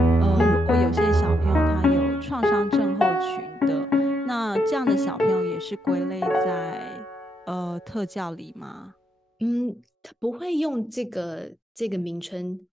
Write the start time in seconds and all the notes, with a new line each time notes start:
Already playing: E2 B3
0.40 G#4
0.67 E2 B3
0.97 G#4
1.11 D#2
1.25 E2
1.40 D#2
1.55 D#4
1.84 C#4
2.43 G#4
2.73 C#4
3.01 F#4
3.62 C#4
3.92 C#4
4.55 A4
4.87 C#4
5.20 A4
5.87 C#4
6.22 F#4 A4
6.30 C#5
6.35 F#5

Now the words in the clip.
呃，如果有些小朋友他有创伤症候群的，嗯、那这样的小朋友也是归类在呃特教里吗？嗯，他不会用这个这个名称。